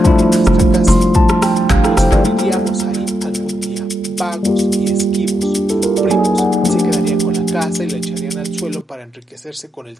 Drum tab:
HH |--o---o---o---o-|----------------|----------------|----------------|
SH |xxxxxxxxxxxxxxxx|xxxxxxxxxxxxxxxx|xxxxxxxxxxxxxxxx|xxxxxxxxxxxxxxxx|
CP |------------x---|----------------|----------------|----------------|
SD |---r-----rr--rr-|----------------|----------------|----------------|
BD |o---o---o---o---|----------------|----------------|----------------|